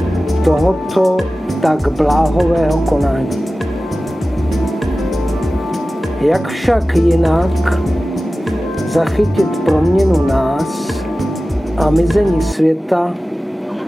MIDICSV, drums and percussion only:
0, 0, Header, 1, 2, 480
1, 0, Start_track
1, 0, Key_signature, -1, "minor"
1, 0, Tempo, 606061
1, 465, Time_signature, 4, 2, 24, 8
1, 9918, End_track
2, 0, Start_track
2, 0, Title_t, "Drums"
2, 115, Note_on_c, 9, 69, 32
2, 194, Note_off_c, 9, 69, 0
2, 228, Note_on_c, 9, 69, 82
2, 307, Note_off_c, 9, 69, 0
2, 349, Note_on_c, 9, 46, 56
2, 349, Note_on_c, 9, 63, 62
2, 355, Note_on_c, 9, 69, 37
2, 428, Note_off_c, 9, 46, 0
2, 428, Note_off_c, 9, 63, 0
2, 434, Note_off_c, 9, 69, 0
2, 462, Note_on_c, 9, 36, 110
2, 463, Note_on_c, 9, 46, 45
2, 469, Note_on_c, 9, 69, 50
2, 541, Note_off_c, 9, 36, 0
2, 543, Note_off_c, 9, 46, 0
2, 548, Note_off_c, 9, 69, 0
2, 706, Note_on_c, 9, 62, 66
2, 708, Note_on_c, 9, 69, 87
2, 712, Note_on_c, 9, 63, 67
2, 785, Note_off_c, 9, 62, 0
2, 787, Note_off_c, 9, 69, 0
2, 791, Note_off_c, 9, 63, 0
2, 830, Note_on_c, 9, 46, 58
2, 835, Note_on_c, 9, 69, 35
2, 909, Note_off_c, 9, 46, 0
2, 914, Note_off_c, 9, 69, 0
2, 942, Note_on_c, 9, 36, 117
2, 943, Note_on_c, 9, 37, 103
2, 943, Note_on_c, 9, 46, 45
2, 948, Note_on_c, 9, 69, 48
2, 1021, Note_off_c, 9, 36, 0
2, 1022, Note_off_c, 9, 37, 0
2, 1022, Note_off_c, 9, 46, 0
2, 1028, Note_off_c, 9, 69, 0
2, 1180, Note_on_c, 9, 64, 76
2, 1183, Note_on_c, 9, 62, 57
2, 1186, Note_on_c, 9, 69, 82
2, 1260, Note_off_c, 9, 64, 0
2, 1262, Note_off_c, 9, 62, 0
2, 1265, Note_off_c, 9, 69, 0
2, 1307, Note_on_c, 9, 46, 52
2, 1313, Note_on_c, 9, 69, 33
2, 1386, Note_off_c, 9, 46, 0
2, 1392, Note_off_c, 9, 69, 0
2, 1421, Note_on_c, 9, 36, 107
2, 1421, Note_on_c, 9, 46, 44
2, 1426, Note_on_c, 9, 69, 48
2, 1500, Note_off_c, 9, 46, 0
2, 1501, Note_off_c, 9, 36, 0
2, 1505, Note_off_c, 9, 69, 0
2, 1551, Note_on_c, 9, 69, 32
2, 1630, Note_off_c, 9, 69, 0
2, 1660, Note_on_c, 9, 64, 99
2, 1665, Note_on_c, 9, 63, 65
2, 1667, Note_on_c, 9, 69, 83
2, 1739, Note_off_c, 9, 64, 0
2, 1744, Note_off_c, 9, 63, 0
2, 1746, Note_off_c, 9, 69, 0
2, 1786, Note_on_c, 9, 46, 51
2, 1792, Note_on_c, 9, 69, 34
2, 1865, Note_off_c, 9, 46, 0
2, 1871, Note_off_c, 9, 69, 0
2, 1900, Note_on_c, 9, 36, 112
2, 1901, Note_on_c, 9, 37, 94
2, 1901, Note_on_c, 9, 46, 41
2, 1907, Note_on_c, 9, 69, 46
2, 1979, Note_off_c, 9, 36, 0
2, 1980, Note_off_c, 9, 37, 0
2, 1980, Note_off_c, 9, 46, 0
2, 1986, Note_off_c, 9, 69, 0
2, 2024, Note_on_c, 9, 64, 102
2, 2033, Note_on_c, 9, 69, 34
2, 2103, Note_off_c, 9, 64, 0
2, 2113, Note_off_c, 9, 69, 0
2, 2138, Note_on_c, 9, 63, 65
2, 2147, Note_on_c, 9, 69, 80
2, 2217, Note_off_c, 9, 63, 0
2, 2226, Note_off_c, 9, 69, 0
2, 2264, Note_on_c, 9, 63, 69
2, 2266, Note_on_c, 9, 46, 54
2, 2271, Note_on_c, 9, 69, 35
2, 2344, Note_off_c, 9, 63, 0
2, 2345, Note_off_c, 9, 46, 0
2, 2350, Note_off_c, 9, 69, 0
2, 2380, Note_on_c, 9, 36, 109
2, 2381, Note_on_c, 9, 46, 45
2, 2386, Note_on_c, 9, 69, 52
2, 2459, Note_off_c, 9, 36, 0
2, 2460, Note_off_c, 9, 46, 0
2, 2465, Note_off_c, 9, 69, 0
2, 2614, Note_on_c, 9, 64, 90
2, 2623, Note_on_c, 9, 63, 59
2, 2626, Note_on_c, 9, 69, 86
2, 2627, Note_on_c, 9, 62, 68
2, 2694, Note_off_c, 9, 64, 0
2, 2702, Note_off_c, 9, 63, 0
2, 2705, Note_off_c, 9, 69, 0
2, 2706, Note_off_c, 9, 62, 0
2, 2745, Note_on_c, 9, 46, 55
2, 2750, Note_on_c, 9, 69, 34
2, 2824, Note_off_c, 9, 46, 0
2, 2830, Note_off_c, 9, 69, 0
2, 2859, Note_on_c, 9, 37, 103
2, 2859, Note_on_c, 9, 46, 43
2, 2860, Note_on_c, 9, 36, 108
2, 2864, Note_on_c, 9, 69, 50
2, 2938, Note_off_c, 9, 37, 0
2, 2938, Note_off_c, 9, 46, 0
2, 2939, Note_off_c, 9, 36, 0
2, 2944, Note_off_c, 9, 69, 0
2, 3098, Note_on_c, 9, 64, 74
2, 3101, Note_on_c, 9, 63, 38
2, 3104, Note_on_c, 9, 69, 87
2, 3109, Note_on_c, 9, 62, 58
2, 3178, Note_off_c, 9, 64, 0
2, 3180, Note_off_c, 9, 63, 0
2, 3183, Note_off_c, 9, 69, 0
2, 3189, Note_off_c, 9, 62, 0
2, 3224, Note_on_c, 9, 46, 56
2, 3229, Note_on_c, 9, 64, 82
2, 3230, Note_on_c, 9, 69, 36
2, 3303, Note_off_c, 9, 46, 0
2, 3308, Note_off_c, 9, 64, 0
2, 3309, Note_off_c, 9, 69, 0
2, 3337, Note_on_c, 9, 46, 43
2, 3340, Note_on_c, 9, 36, 112
2, 3343, Note_on_c, 9, 69, 48
2, 3417, Note_off_c, 9, 46, 0
2, 3419, Note_off_c, 9, 36, 0
2, 3422, Note_off_c, 9, 69, 0
2, 3463, Note_on_c, 9, 64, 59
2, 3468, Note_on_c, 9, 69, 33
2, 3542, Note_off_c, 9, 64, 0
2, 3547, Note_off_c, 9, 69, 0
2, 3581, Note_on_c, 9, 69, 85
2, 3584, Note_on_c, 9, 64, 86
2, 3587, Note_on_c, 9, 62, 33
2, 3660, Note_off_c, 9, 69, 0
2, 3664, Note_off_c, 9, 64, 0
2, 3666, Note_off_c, 9, 62, 0
2, 3702, Note_on_c, 9, 46, 51
2, 3707, Note_on_c, 9, 69, 32
2, 3781, Note_off_c, 9, 46, 0
2, 3786, Note_off_c, 9, 69, 0
2, 3816, Note_on_c, 9, 37, 98
2, 3816, Note_on_c, 9, 46, 40
2, 3820, Note_on_c, 9, 36, 115
2, 3822, Note_on_c, 9, 69, 47
2, 3896, Note_off_c, 9, 37, 0
2, 3896, Note_off_c, 9, 46, 0
2, 3899, Note_off_c, 9, 36, 0
2, 3901, Note_off_c, 9, 69, 0
2, 3948, Note_on_c, 9, 69, 35
2, 4027, Note_off_c, 9, 69, 0
2, 4062, Note_on_c, 9, 69, 83
2, 4141, Note_off_c, 9, 69, 0
2, 4183, Note_on_c, 9, 46, 53
2, 4187, Note_on_c, 9, 63, 60
2, 4188, Note_on_c, 9, 69, 35
2, 4262, Note_off_c, 9, 46, 0
2, 4267, Note_off_c, 9, 63, 0
2, 4268, Note_off_c, 9, 69, 0
2, 4298, Note_on_c, 9, 46, 49
2, 4300, Note_on_c, 9, 36, 112
2, 4303, Note_on_c, 9, 69, 47
2, 4377, Note_off_c, 9, 46, 0
2, 4379, Note_off_c, 9, 36, 0
2, 4382, Note_off_c, 9, 69, 0
2, 4535, Note_on_c, 9, 63, 59
2, 4541, Note_on_c, 9, 62, 61
2, 4545, Note_on_c, 9, 69, 85
2, 4614, Note_off_c, 9, 63, 0
2, 4621, Note_off_c, 9, 62, 0
2, 4624, Note_off_c, 9, 69, 0
2, 4664, Note_on_c, 9, 46, 53
2, 4669, Note_on_c, 9, 69, 34
2, 4743, Note_off_c, 9, 46, 0
2, 4749, Note_off_c, 9, 69, 0
2, 4780, Note_on_c, 9, 36, 105
2, 4780, Note_on_c, 9, 37, 98
2, 4780, Note_on_c, 9, 46, 42
2, 4785, Note_on_c, 9, 69, 48
2, 4859, Note_off_c, 9, 36, 0
2, 4859, Note_off_c, 9, 37, 0
2, 4859, Note_off_c, 9, 46, 0
2, 4864, Note_off_c, 9, 69, 0
2, 5019, Note_on_c, 9, 64, 82
2, 5025, Note_on_c, 9, 69, 79
2, 5028, Note_on_c, 9, 62, 59
2, 5099, Note_off_c, 9, 64, 0
2, 5104, Note_off_c, 9, 69, 0
2, 5107, Note_off_c, 9, 62, 0
2, 5143, Note_on_c, 9, 46, 52
2, 5149, Note_on_c, 9, 69, 33
2, 5222, Note_off_c, 9, 46, 0
2, 5228, Note_off_c, 9, 69, 0
2, 5260, Note_on_c, 9, 46, 42
2, 5261, Note_on_c, 9, 36, 108
2, 5266, Note_on_c, 9, 69, 46
2, 5339, Note_off_c, 9, 46, 0
2, 5340, Note_off_c, 9, 36, 0
2, 5345, Note_off_c, 9, 69, 0
2, 5392, Note_on_c, 9, 69, 29
2, 5471, Note_off_c, 9, 69, 0
2, 5498, Note_on_c, 9, 64, 84
2, 5500, Note_on_c, 9, 63, 61
2, 5507, Note_on_c, 9, 69, 82
2, 5577, Note_off_c, 9, 64, 0
2, 5579, Note_off_c, 9, 63, 0
2, 5586, Note_off_c, 9, 69, 0
2, 5629, Note_on_c, 9, 46, 52
2, 5635, Note_on_c, 9, 69, 31
2, 5708, Note_off_c, 9, 46, 0
2, 5714, Note_off_c, 9, 69, 0
2, 5742, Note_on_c, 9, 36, 108
2, 5743, Note_on_c, 9, 37, 94
2, 5743, Note_on_c, 9, 46, 42
2, 5749, Note_on_c, 9, 69, 43
2, 5821, Note_off_c, 9, 36, 0
2, 5822, Note_off_c, 9, 37, 0
2, 5822, Note_off_c, 9, 46, 0
2, 5828, Note_off_c, 9, 69, 0
2, 5866, Note_on_c, 9, 64, 91
2, 5875, Note_on_c, 9, 69, 33
2, 5945, Note_off_c, 9, 64, 0
2, 5954, Note_off_c, 9, 69, 0
2, 5986, Note_on_c, 9, 63, 60
2, 5990, Note_on_c, 9, 69, 80
2, 6065, Note_off_c, 9, 63, 0
2, 6069, Note_off_c, 9, 69, 0
2, 6112, Note_on_c, 9, 46, 54
2, 6115, Note_on_c, 9, 63, 68
2, 6118, Note_on_c, 9, 69, 34
2, 6191, Note_off_c, 9, 46, 0
2, 6194, Note_off_c, 9, 63, 0
2, 6197, Note_off_c, 9, 69, 0
2, 6223, Note_on_c, 9, 36, 103
2, 6227, Note_on_c, 9, 46, 47
2, 6233, Note_on_c, 9, 69, 44
2, 6303, Note_off_c, 9, 36, 0
2, 6306, Note_off_c, 9, 46, 0
2, 6312, Note_off_c, 9, 69, 0
2, 6464, Note_on_c, 9, 62, 62
2, 6464, Note_on_c, 9, 63, 64
2, 6474, Note_on_c, 9, 69, 78
2, 6543, Note_off_c, 9, 62, 0
2, 6543, Note_off_c, 9, 63, 0
2, 6553, Note_off_c, 9, 69, 0
2, 6595, Note_on_c, 9, 46, 56
2, 6601, Note_on_c, 9, 69, 32
2, 6674, Note_off_c, 9, 46, 0
2, 6680, Note_off_c, 9, 69, 0
2, 6704, Note_on_c, 9, 36, 104
2, 6709, Note_on_c, 9, 37, 101
2, 6709, Note_on_c, 9, 46, 44
2, 6715, Note_on_c, 9, 69, 45
2, 6784, Note_off_c, 9, 36, 0
2, 6788, Note_off_c, 9, 37, 0
2, 6788, Note_off_c, 9, 46, 0
2, 6794, Note_off_c, 9, 69, 0
2, 6946, Note_on_c, 9, 62, 60
2, 6947, Note_on_c, 9, 63, 36
2, 6948, Note_on_c, 9, 64, 83
2, 6954, Note_on_c, 9, 69, 75
2, 7025, Note_off_c, 9, 62, 0
2, 7027, Note_off_c, 9, 63, 0
2, 7027, Note_off_c, 9, 64, 0
2, 7033, Note_off_c, 9, 69, 0
2, 7073, Note_on_c, 9, 46, 53
2, 7079, Note_on_c, 9, 64, 77
2, 7079, Note_on_c, 9, 69, 33
2, 7152, Note_off_c, 9, 46, 0
2, 7158, Note_off_c, 9, 64, 0
2, 7158, Note_off_c, 9, 69, 0
2, 7184, Note_on_c, 9, 36, 104
2, 7187, Note_on_c, 9, 46, 45
2, 7193, Note_on_c, 9, 69, 46
2, 7263, Note_off_c, 9, 36, 0
2, 7266, Note_off_c, 9, 46, 0
2, 7272, Note_off_c, 9, 69, 0
2, 7312, Note_on_c, 9, 64, 61
2, 7318, Note_on_c, 9, 69, 30
2, 7392, Note_off_c, 9, 64, 0
2, 7397, Note_off_c, 9, 69, 0
2, 7427, Note_on_c, 9, 62, 37
2, 7432, Note_on_c, 9, 64, 87
2, 7434, Note_on_c, 9, 69, 76
2, 7506, Note_off_c, 9, 62, 0
2, 7511, Note_off_c, 9, 64, 0
2, 7513, Note_off_c, 9, 69, 0
2, 7556, Note_on_c, 9, 46, 55
2, 7561, Note_on_c, 9, 69, 30
2, 7635, Note_off_c, 9, 46, 0
2, 7640, Note_off_c, 9, 69, 0
2, 7665, Note_on_c, 9, 36, 104
2, 7670, Note_on_c, 9, 37, 92
2, 7670, Note_on_c, 9, 46, 45
2, 7675, Note_on_c, 9, 69, 42
2, 7744, Note_off_c, 9, 36, 0
2, 7749, Note_off_c, 9, 37, 0
2, 7749, Note_off_c, 9, 46, 0
2, 7754, Note_off_c, 9, 69, 0
2, 7801, Note_on_c, 9, 69, 31
2, 7880, Note_off_c, 9, 69, 0
2, 7913, Note_on_c, 9, 69, 76
2, 7992, Note_off_c, 9, 69, 0
2, 8033, Note_on_c, 9, 46, 54
2, 8039, Note_on_c, 9, 69, 34
2, 8042, Note_on_c, 9, 63, 59
2, 8112, Note_off_c, 9, 46, 0
2, 8118, Note_off_c, 9, 69, 0
2, 8121, Note_off_c, 9, 63, 0
2, 8144, Note_on_c, 9, 36, 104
2, 8148, Note_on_c, 9, 46, 52
2, 8154, Note_on_c, 9, 69, 46
2, 8223, Note_off_c, 9, 36, 0
2, 8227, Note_off_c, 9, 46, 0
2, 8233, Note_off_c, 9, 69, 0
2, 8391, Note_on_c, 9, 69, 82
2, 8393, Note_on_c, 9, 63, 58
2, 8394, Note_on_c, 9, 62, 74
2, 8470, Note_off_c, 9, 69, 0
2, 8472, Note_off_c, 9, 63, 0
2, 8473, Note_off_c, 9, 62, 0
2, 8512, Note_on_c, 9, 46, 56
2, 8517, Note_on_c, 9, 69, 32
2, 8591, Note_off_c, 9, 46, 0
2, 8596, Note_off_c, 9, 69, 0
2, 8624, Note_on_c, 9, 36, 97
2, 8628, Note_on_c, 9, 37, 101
2, 8628, Note_on_c, 9, 46, 46
2, 8634, Note_on_c, 9, 69, 44
2, 8703, Note_off_c, 9, 36, 0
2, 8707, Note_off_c, 9, 37, 0
2, 8707, Note_off_c, 9, 46, 0
2, 8713, Note_off_c, 9, 69, 0
2, 8865, Note_on_c, 9, 62, 72
2, 8865, Note_on_c, 9, 64, 88
2, 8871, Note_on_c, 9, 69, 74
2, 8945, Note_off_c, 9, 62, 0
2, 8945, Note_off_c, 9, 64, 0
2, 8950, Note_off_c, 9, 69, 0
2, 8993, Note_on_c, 9, 46, 57
2, 8999, Note_on_c, 9, 69, 33
2, 9072, Note_off_c, 9, 46, 0
2, 9078, Note_off_c, 9, 69, 0
2, 9102, Note_on_c, 9, 36, 102
2, 9105, Note_on_c, 9, 46, 46
2, 9111, Note_on_c, 9, 69, 41
2, 9181, Note_off_c, 9, 36, 0
2, 9185, Note_off_c, 9, 46, 0
2, 9190, Note_off_c, 9, 69, 0
2, 9238, Note_on_c, 9, 69, 29
2, 9317, Note_off_c, 9, 69, 0
2, 9337, Note_on_c, 9, 64, 92
2, 9347, Note_on_c, 9, 63, 64
2, 9351, Note_on_c, 9, 69, 74
2, 9416, Note_off_c, 9, 64, 0
2, 9426, Note_off_c, 9, 63, 0
2, 9431, Note_off_c, 9, 69, 0
2, 9472, Note_on_c, 9, 46, 52
2, 9477, Note_on_c, 9, 69, 32
2, 9551, Note_off_c, 9, 46, 0
2, 9556, Note_off_c, 9, 69, 0
2, 9582, Note_on_c, 9, 36, 94
2, 9586, Note_on_c, 9, 37, 101
2, 9586, Note_on_c, 9, 46, 45
2, 9592, Note_on_c, 9, 69, 40
2, 9661, Note_off_c, 9, 36, 0
2, 9665, Note_off_c, 9, 37, 0
2, 9665, Note_off_c, 9, 46, 0
2, 9671, Note_off_c, 9, 69, 0
2, 9700, Note_on_c, 9, 64, 95
2, 9717, Note_on_c, 9, 69, 31
2, 9779, Note_off_c, 9, 64, 0
2, 9796, Note_off_c, 9, 69, 0
2, 9826, Note_on_c, 9, 69, 80
2, 9831, Note_on_c, 9, 63, 61
2, 9906, Note_off_c, 9, 69, 0
2, 9910, Note_off_c, 9, 63, 0
2, 9918, End_track
0, 0, End_of_file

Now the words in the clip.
tohoto tak bláhového konání. Jak však jinak zachytit proměnu nás a mizení světa